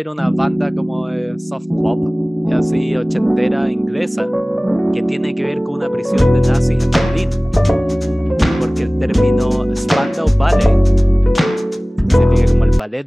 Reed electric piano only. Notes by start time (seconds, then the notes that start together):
0.18 E3 G3
0.26 B3 D4
0.34 F#4
1.70 E3 A3 C#4
1.76 D4 F#4
2.45 E3 A3 C4
2.50 D4 F4
2.59 F#4
3.14 G3 A3
3.22 B3 D4
3.30 F#4
4.20 B4
4.33 C#5
4.58 D5
4.63 F#3 A3
4.71 C#4 E4
4.79 F#4
5.44 A4
5.82 B4
6.05 C#5
6.11 G3 B3
6.19 D4 E4
6.27 F#4
7.63 E3 A3 C#4
7.68 D4 F#4
8.37 E3 A3 C4
8.43 D4 E4
8.51 F#4
9.07 G3 A3
9.15 B3 D4
9.23 F#4
10.56 F#3 A3
10.63 C#4 E4
10.71 F#4
12.04 G3 B3
12.12 D4 E4
12.20 F#4